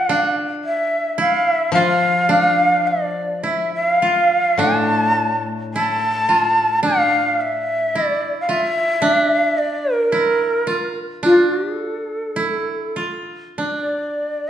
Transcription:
Already playing: koto E3 F4, shakuhachi F5
0.09 koto D4
0.64 shakuhachi E5
1.18 koto E4, shakuhachi F5
1.49 shakuhachi E5
1.72 koto F3 F4, shakuhachi F5
2.29 koto D4
2.87 shakuhachi D5
3.43 koto E4, shakuhachi E5
3.74 shakuhachi E5
3.86 shakuhachi F5
4.02 koto F4
4.58 koto A2 D4, shakuhachi A5
5.74 koto E4, shakuhachi A5
6.29 koto F4
6.83 koto D4, shakuhachi F5
7.41 shakuhachi E5
7.94 koto E4, shakuhachi D#5
8.06 shakuhachi D5
8.41 shakuhachi F5
8.49 koto F4, shakuhachi E5
9.02 koto D4
9.58 shakuhachi D5
9.94 shakuhachi A#4
10.12 koto E4, shakuhachi A#4
10.67 koto F4
11.23 koto D4, shakuhachi F4
11.80 shakuhachi A4
12.36 koto E4
12.96 koto F4
13.58 koto D4, shakuhachi D5

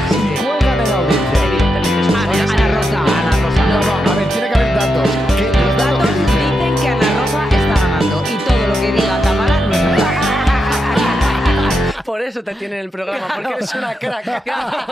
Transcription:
Already playing: overdriven electric guitar F2, clean electric guitar A4
0.11 picked electric bass G1, overdriven electric guitar G2, clean electric guitar B4, muted overdriven electric guitar stroke, snare
0.36 overdriven electric guitar B3 D4 G4, closed hi-hat
0.60 picked electric bass C2, overdriven electric guitar C3, clean electric guitar D5, muted overdriven electric guitar stroke, kick
0.85 clean electric guitar D5, muted overdriven electric guitar stroke, closed hi-hat
1.09 overdriven electric guitar B3 D4 G4, snare
1.34 picked electric bass G2, overdriven electric guitar G3, clean electric guitar B4, muted overdriven electric guitar stroke, kick, closed hi-hat
1.57 picked electric bass G1, overdriven electric guitar G2 B3 D4 G4, clean electric guitar B4, kick
1.82 picked electric bass F2, overdriven electric guitar F3, clean electric guitar B4, muted overdriven electric guitar stroke, closed hi-hat
2.08 picked electric bass G1, overdriven electric guitar G2, muted overdriven electric guitar stroke, snare
2.32 picked electric bass G1, overdriven electric guitar G2 B3 D4 G4, clean electric guitar G4, closed hi-hat
2.57 picked electric bass C#2, overdriven electric guitar C#3, clean electric guitar G4, muted overdriven electric guitar stroke, kick
2.82 muted overdriven electric guitar stroke, closed hi-hat
3.05 picked electric bass A#1, overdriven electric guitar A#2 B3 D4 G4, clean electric guitar B4, snare
3.30 picked electric bass C2, overdriven electric guitar C3, muted overdriven electric guitar stroke, kick, closed hi-hat
3.56 picked electric bass G1, overdriven electric guitar G2 B3 D4 G4, clean electric guitar A4, kick
3.80 picked electric bass F1, overdriven electric guitar F2, clean electric guitar B4, muted overdriven electric guitar stroke, closed hi-hat
4.05 picked electric bass G1, overdriven electric guitar G2, clean electric guitar D5, muted overdriven electric guitar stroke, snare
4.29 overdriven electric guitar B3 D4 G4, closed hi-hat
4.54 picked electric bass C2, overdriven electric guitar C3, clean electric guitar E5, muted overdriven electric guitar stroke, kick
4.79 clean electric guitar E5, muted overdriven electric guitar stroke, closed hi-hat
5.04 overdriven electric guitar B3 D4 G4, snare
5.28 picked electric bass G2, overdriven electric guitar G3, clean electric guitar D5, muted overdriven electric guitar stroke, kick, snare, closed hi-hat
5.53 picked electric bass C2, overdriven electric guitar C3 B3 D4 G4, clean electric guitar D5, kick
5.79 clean electric guitar D5, muted overdriven electric guitar stroke, closed hi-hat
6.02 picked electric bass G1, overdriven electric guitar G2, muted overdriven electric guitar stroke, snare
6.27 picked electric bass C2, overdriven electric guitar C3 B3 D4 G4, clean electric guitar B4, kick, closed hi-hat
6.52 clean electric guitar B4, muted overdriven electric guitar stroke
6.76 muted overdriven electric guitar stroke, closed hi-hat
7.01 picked electric bass C#2, overdriven electric guitar C#3 B3 D4 G4, clean electric guitar A4, snare
7.27 muted overdriven electric guitar stroke, closed hi-hat
7.51 picked electric bass G1, overdriven electric guitar G2 B3 D4 G4, clean electric guitar G4, kick
7.75 picked electric bass F1, overdriven electric guitar F2, clean electric guitar A4, muted overdriven electric guitar stroke, kick, closed hi-hat
8.00 picked electric bass G1, overdriven electric guitar G2, clean electric guitar B4, muted overdriven electric guitar stroke, snare
8.24 overdriven electric guitar B3 D4 G4, closed hi-hat
8.38 snare
8.49 picked electric bass C2, overdriven electric guitar C3, clean electric guitar D5, muted overdriven electric guitar stroke, kick
8.73 muted overdriven electric guitar stroke, closed hi-hat
8.97 overdriven electric guitar B3 D4 G4, clean electric guitar E5, snare
9.23 picked electric bass G2, overdriven electric guitar G3, muted overdriven electric guitar stroke, kick, snare, closed hi-hat
9.47 picked electric bass G1, overdriven electric guitar G2 B3 D4 G4, clean electric guitar D5, kick
9.71 picked electric bass F2, overdriven electric guitar F3, clean electric guitar E5, muted overdriven electric guitar stroke, closed hi-hat
9.97 picked electric bass G1, overdriven electric guitar G2, clean electric guitar F#5, muted overdriven electric guitar stroke, snare
10.21 picked electric bass G1, overdriven electric guitar G2 B3 D4 G4, closed hi-hat
10.47 picked electric bass C#2, overdriven electric guitar C#3, clean electric guitar G5, muted overdriven electric guitar stroke, kick
10.71 muted overdriven electric guitar stroke, closed hi-hat
10.95 picked electric bass A#1, overdriven electric guitar A#2 B3 D4 G4, clean electric guitar B4, snare
11.21 picked electric bass C2, overdriven electric guitar C3, muted overdriven electric guitar stroke, kick, snare, closed hi-hat
11.45 picked electric bass G1, overdriven electric guitar G2 B3 D4 G4, clean electric guitar G4, kick
11.69 picked electric bass F1, overdriven electric guitar F2, clean electric guitar A4, muted overdriven electric guitar stroke, closed hi-hat

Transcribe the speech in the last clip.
Sí, sí. ¿Y cuál gana en audiencia? Evidentemente son Ana- soles. Ana a los datos Rosa, me- Ana Rosa. No, no, a ver, tiene que haber datos. ¿Qué- Los, datos, que dicen. Que Ana Rosa está ganando y todo lo que diga Tamara no es verdad. Por eso te tienen el programa, porque eres una crack.